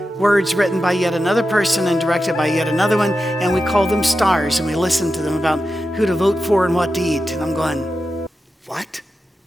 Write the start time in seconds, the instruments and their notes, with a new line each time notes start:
0.09 bass clarinet C3, tenor saxophone E4, alto saxophone A4
1.15 tenor saxophone E4, alto saxophone A4, clarinet E5
1.74 alto saxophone B4
2.35 bass clarinet B2, tenor saxophone D#4, alto saxophone C5, clarinet A5
3.50 bass clarinet D#2, clarinet G5
4.13 clarinet F#5
4.74 bass clarinet E2, tenor saxophone E4, alto saxophone G4, clarinet E5
6.00 alto saxophone G4
7.29 alto saxophone C5
7.91 alto saxophone B4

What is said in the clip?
words written by yet another person and directed by yet another one, and we call them stars and we listen to them about who to vote for and what to eat. And I'm going, what?